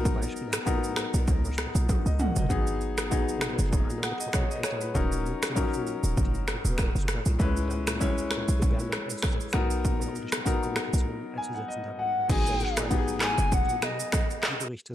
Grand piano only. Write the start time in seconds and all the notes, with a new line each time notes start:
Already playing: F#3 B3 D#4 A#4
0.65 F#3 B3 D#4 A#4
2.06 D#5
2.20 F#5
2.36 D#5
2.49 F#3 B3 D#4 G#4
3.10 F#3 B3 D#4 G#4
4.03 F#5
4.20 D#5
4.34 C#5
4.51 D#5
4.64 C#5
4.81 B4
4.94 F#3 C#4 D#4 A#4
5.55 F#3 C#4 D#4 A#4
7.39 G#3 C#4 E4 B4
8.00 G#3 C#4 E4 C#5
9.53 F#3 B3 D#4 A#4
10.45 F#3 B3 D#4 A#4
11.38 G#5
11.54 F#5
11.68 D#5
11.99 F#5
12.28 F#3 B3 D#4 G#4
12.89 F#3 B3 D#4 G4
12.98 G#4